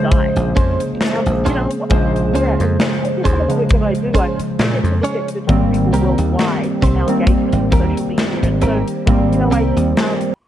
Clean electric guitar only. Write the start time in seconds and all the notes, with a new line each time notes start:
0.56 C#4 G#4 C5
1.45 C#4 G#4 C5
2.35 C#4 G#4 C5
3.24 C#4 G#4 C5
4.14 C#4 G#4 C5
5.03 C#4 G#4 C#5
5.93 C4 G4 A#4
6.82 C4 G4 C5
7.72 C4 G4 A#4
8.62 C4 G4 A#4
9.51 C4 G4 A#4